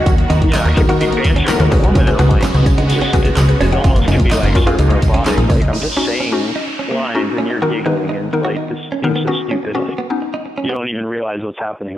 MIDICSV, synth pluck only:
0, 0, Header, 1, 2, 480
1, 0, Start_track
1, 0, Tempo, 472441
1, 65, Time_signature, 4, 2, 24, 8
1, 10936, End_track
2, 0, Start_track
2, 0, Title_t, "Synth pluck"
2, 0, Program_c, 0, 84
2, 782, Note_on_c, 0, 59, 91
2, 784, Note_on_c, 0, 63, 80
2, 786, Note_on_c, 0, 66, 78
2, 787, Note_on_c, 0, 70, 98
2, 854, Note_off_c, 0, 59, 0
2, 855, Note_off_c, 0, 63, 0
2, 856, Note_off_c, 0, 66, 0
2, 857, Note_off_c, 0, 70, 0
2, 903, Note_on_c, 0, 59, 92
2, 905, Note_on_c, 0, 63, 87
2, 906, Note_on_c, 0, 66, 88
2, 908, Note_on_c, 0, 70, 106
2, 1256, Note_off_c, 0, 59, 0
2, 1257, Note_off_c, 0, 63, 0
2, 1258, Note_off_c, 0, 66, 0
2, 1259, Note_off_c, 0, 70, 0
2, 1502, Note_on_c, 0, 59, 87
2, 1504, Note_on_c, 0, 63, 77
2, 1505, Note_on_c, 0, 66, 74
2, 1507, Note_on_c, 0, 70, 97
2, 1731, Note_off_c, 0, 66, 0
2, 1741, Note_on_c, 0, 61, 91
2, 1743, Note_off_c, 0, 59, 0
2, 1743, Note_on_c, 0, 66, 86
2, 1744, Note_off_c, 0, 63, 0
2, 1745, Note_on_c, 0, 68, 83
2, 1746, Note_off_c, 0, 70, 0
2, 1747, Note_on_c, 0, 71, 97
2, 2031, Note_off_c, 0, 61, 0
2, 2032, Note_off_c, 0, 66, 0
2, 2033, Note_off_c, 0, 68, 0
2, 2034, Note_off_c, 0, 71, 0
2, 2103, Note_on_c, 0, 61, 87
2, 2105, Note_on_c, 0, 66, 77
2, 2107, Note_on_c, 0, 68, 80
2, 2108, Note_on_c, 0, 71, 98
2, 2174, Note_off_c, 0, 61, 0
2, 2175, Note_off_c, 0, 66, 0
2, 2176, Note_off_c, 0, 68, 0
2, 2177, Note_off_c, 0, 71, 0
2, 2222, Note_on_c, 0, 61, 89
2, 2224, Note_on_c, 0, 66, 82
2, 2226, Note_on_c, 0, 68, 81
2, 2228, Note_on_c, 0, 71, 100
2, 2788, Note_off_c, 0, 61, 0
2, 2788, Note_off_c, 0, 66, 0
2, 2789, Note_off_c, 0, 68, 0
2, 2790, Note_off_c, 0, 71, 0
2, 3181, Note_on_c, 0, 61, 98
2, 3183, Note_on_c, 0, 66, 89
2, 3185, Note_on_c, 0, 68, 88
2, 3187, Note_on_c, 0, 71, 102
2, 3747, Note_off_c, 0, 61, 0
2, 3748, Note_off_c, 0, 66, 0
2, 3749, Note_off_c, 0, 68, 0
2, 3750, Note_off_c, 0, 71, 0
2, 4622, Note_on_c, 0, 61, 91
2, 4624, Note_on_c, 0, 65, 83
2, 4625, Note_on_c, 0, 66, 82
2, 4627, Note_on_c, 0, 70, 100
2, 4694, Note_off_c, 0, 61, 0
2, 4695, Note_off_c, 0, 65, 0
2, 4696, Note_off_c, 0, 66, 0
2, 4696, Note_off_c, 0, 70, 0
2, 4742, Note_on_c, 0, 61, 96
2, 4744, Note_on_c, 0, 65, 88
2, 4745, Note_on_c, 0, 66, 86
2, 4747, Note_on_c, 0, 68, 104
2, 4863, Note_off_c, 0, 61, 0
2, 4864, Note_off_c, 0, 65, 0
2, 4865, Note_off_c, 0, 66, 0
2, 4866, Note_off_c, 0, 68, 0
2, 5343, Note_on_c, 0, 61, 83
2, 5344, Note_on_c, 0, 63, 77
2, 5346, Note_on_c, 0, 65, 74
2, 5348, Note_on_c, 0, 68, 89
2, 5626, Note_off_c, 0, 61, 0
2, 5627, Note_off_c, 0, 63, 0
2, 5627, Note_off_c, 0, 65, 0
2, 5628, Note_off_c, 0, 68, 0
2, 6061, Note_on_c, 0, 61, 78
2, 6063, Note_on_c, 0, 63, 77
2, 6066, Note_on_c, 0, 66, 86
2, 6275, Note_off_c, 0, 61, 0
2, 6276, Note_off_c, 0, 63, 0
2, 6277, Note_off_c, 0, 66, 0
2, 6421, Note_on_c, 0, 61, 79
2, 6424, Note_on_c, 0, 63, 72
2, 6426, Note_on_c, 0, 66, 89
2, 6916, Note_off_c, 0, 61, 0
2, 6918, Note_off_c, 0, 63, 0
2, 6919, Note_off_c, 0, 66, 0
2, 7262, Note_on_c, 0, 61, 86
2, 7265, Note_on_c, 0, 63, 81
2, 7267, Note_on_c, 0, 66, 96
2, 7546, Note_off_c, 0, 61, 0
2, 7547, Note_off_c, 0, 63, 0
2, 7548, Note_off_c, 0, 66, 0
2, 7742, Note_on_c, 0, 51, 88
2, 7744, Note_on_c, 0, 59, 83
2, 7745, Note_on_c, 0, 63, 80
2, 7747, Note_on_c, 0, 70, 97
2, 7885, Note_off_c, 0, 51, 0
2, 7885, Note_off_c, 0, 59, 0
2, 7886, Note_off_c, 0, 63, 0
2, 7887, Note_off_c, 0, 70, 0
2, 7982, Note_on_c, 0, 51, 84
2, 7983, Note_on_c, 0, 59, 83
2, 7985, Note_on_c, 0, 63, 81
2, 7986, Note_on_c, 0, 71, 98
2, 8265, Note_off_c, 0, 51, 0
2, 8266, Note_off_c, 0, 59, 0
2, 8267, Note_off_c, 0, 63, 0
2, 8267, Note_off_c, 0, 71, 0
2, 8462, Note_on_c, 0, 51, 89
2, 8463, Note_on_c, 0, 59, 77
2, 8465, Note_on_c, 0, 63, 76
2, 8467, Note_on_c, 0, 70, 95
2, 8886, Note_off_c, 0, 51, 0
2, 8887, Note_off_c, 0, 59, 0
2, 8888, Note_off_c, 0, 63, 0
2, 8889, Note_off_c, 0, 70, 0
2, 9180, Note_on_c, 0, 51, 85
2, 9182, Note_on_c, 0, 59, 80
2, 9184, Note_on_c, 0, 63, 85
2, 9185, Note_on_c, 0, 70, 104
2, 9409, Note_off_c, 0, 59, 0
2, 9421, Note_on_c, 0, 59, 82
2, 9422, Note_off_c, 0, 51, 0
2, 9424, Note_on_c, 0, 61, 81
2, 9425, Note_off_c, 0, 63, 0
2, 9425, Note_off_c, 0, 70, 0
2, 9427, Note_on_c, 0, 66, 95
2, 9807, Note_off_c, 0, 59, 0
2, 9808, Note_off_c, 0, 61, 0
2, 9810, Note_off_c, 0, 66, 0
2, 9901, Note_on_c, 0, 59, 80
2, 9904, Note_on_c, 0, 61, 76
2, 9907, Note_on_c, 0, 66, 92
2, 10114, Note_off_c, 0, 59, 0
2, 10116, Note_off_c, 0, 61, 0
2, 10117, Note_off_c, 0, 66, 0
2, 10262, Note_on_c, 0, 59, 79
2, 10264, Note_on_c, 0, 61, 73
2, 10267, Note_on_c, 0, 63, 88
2, 10757, Note_off_c, 0, 59, 0
2, 10758, Note_off_c, 0, 61, 0
2, 10759, Note_off_c, 0, 63, 0
2, 10936, End_track
0, 0, End_of_file